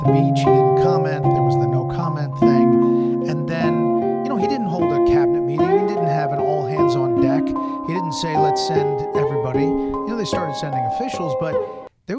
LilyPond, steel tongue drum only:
<<
  \new Staff \with { instrumentName = "Steel tongue drum" } { \time 6/8 \key f \minor \tempo 4. = 51 << { <f'' c'''>8 c'''8 des''4. c'''8~ | c'''8 c'''8 c''4. aes''8~ | aes''8 r8 c'''4. c'''8~ | c'''8 c'''8 bes''4. c'''8~ |
c'''8 c'''8 aes''4. c'''8 | } \\ { des'4 r8 g''4 r8 | c'4 r8 f''4 r8 | f'4 r8 f''4 r8 | des'4 r8 g''4 r8 |
des'4 r8 g''4 r8 | } >> }
  \new Staff \with { instrumentName = "Steel tongue drum" } { \clef bass \time 6/8 \key f \minor des4. des4. | bes4. bes4. | r2. | r2. |
r2. | }
>>